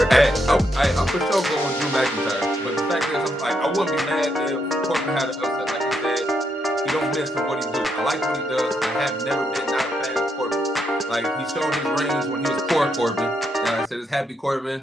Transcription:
Already playing: D#4 G4 A4 C5 D5 F6
0.00 D#4 A4 C5 A5, shaker
0.11 kick, clap, closed hi-hat, tambourine, shaker
0.24 D#4 A4 C5 G5, snare, closed hi-hat, tambourine
0.34 F1, snare, open hi-hat, tambourine, shaker
0.48 D#4 A4 C5 F5, closed hi-hat, shaker
0.59 kick, closed hi-hat, tambourine, shaker
0.72 snare, closed hi-hat, tambourine
0.84 F1, kick, clap, open hi-hat, shaker
0.96 closed hi-hat, tambourine, shaker
1.07 snare, clap, closed hi-hat, tambourine, shaker
1.21 D#4 A4 C5 G5, closed hi-hat
1.32 snare, open hi-hat, tambourine, shaker
1.38 snare, tambourine
1.45 snare, clap, closed hi-hat, tambourine, shaker
1.50 snare, tambourine
1.56 D4 G4 A#4 F5 F6, downlifter, shaker
1.80 G4 A#4, clap, shaker
1.93 D4 G4 A#4 A#5, shaker
2.05 clap, shaker
2.17 D4 G4 A#4 G5
2.29 shaker
2.42 D4 G4 A#4 F5, shaker
2.54 shaker
2.77 D4 G4 A#4 D5, shaker
2.91 shaker
3.02 clap, shaker
3.14 D4 G4 A#4 F5
3.26 C#4, cross-stick, shaker
3.39 shaker
3.50 D#4 A#4 C#5 F#5, shaker
3.54 F#4
3.75 shaker
3.87 D#4 A#4 C#5 A#5, shaker
3.99 clap, shaker
4.11 D#4 A#4 C#5 D#5 G#5
4.23 shaker
4.35 D#4 A#4 C#5 F#5, shaker
4.47 shaker
4.71 D#4 A#4 C#5 D#5, shaker
4.83 cross-stick, shaker
4.95 clap, shaker
5.08 D#4 A#4 C#5 F#5
5.19 D#4, shaker
5.31 G4, shaker
5.43 D#4 G4 D5 F5, shaker
5.68 clap, shaker
5.75 D5
5.80 D#4 G4 D5 A#5, shaker
5.92 clap, shaker
6.04 D#4 G4 D5 G5
6.17 shaker
6.28 D#4 G4 D5 F5, shaker
6.41 shaker
6.64 D#4 G4 D5 F5, shaker
6.78 shaker
6.89 clap, shaker
7.01 D#4 G4 D5 F5
7.13 cross-stick, shaker
7.26 A4, shaker
7.37 D#4 A4 C5 F5, shaker
7.62 shaker
7.72 D#4 A4 C5 A5, shaker
7.86 clap, shaker
7.98 D#4 A4 C5 G5
8.10 shaker
8.22 D#4 A4 C5 F5, shaker
8.34 shaker
8.58 D#4 A4 C5 D#5, shaker
8.71 cross-stick, shaker
8.82 clap, shaker
8.95 D#4 A4 C5 F5
9.07 shaker
9.20 shaker
9.30 D4 G4 A#4 F5, shaker
9.46 G4
9.55 clap, shaker
9.67 D4 G4 A#4 A#5, shaker
9.79 clap, shaker
9.92 D4 G4 A#4 G5
10.04 A#4, shaker
10.16 D4 G4 A#4 F5, shaker
10.28 shaker
10.51 D4 G4 A#4 D5, shaker
10.65 shaker
10.76 clap, shaker
10.88 D4 G4 A#4 F5
11.00 C#4, cross-stick, shaker
11.13 shaker
11.24 D#4 F#4 A#4 C#5 F#5, shaker
11.49 shaker
11.61 D#4 A#4 C#5 A#5, shaker
11.73 clap, shaker
11.85 D#4 A#4 C#5 D#5 G#5
11.97 shaker
12.09 D#4 A#4 C#5 F#5, shaker
12.21 shaker
12.45 D#4 A#4 C#5 D#5, shaker
12.58 cross-stick, shaker
12.69 clap, shaker
12.82 D#4 A#4 C#5 F#5
12.94 D#4, shaker
13.07 shaker
13.17 D#4 G4 D5 F5, shaker
13.33 G4
13.42 clap, shaker
13.54 D#4 G4 D5 A#5, shaker
13.60 D5
13.66 clap, shaker
13.79 D#4 G4 D5 G5

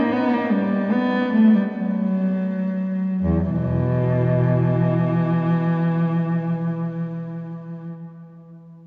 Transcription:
Already playing: A#3
0.12 B3
0.33 A#3
0.51 G3
0.92 B3
1.34 A3
1.55 G3
1.76 F#3
3.24 E2
3.50 B2 E3

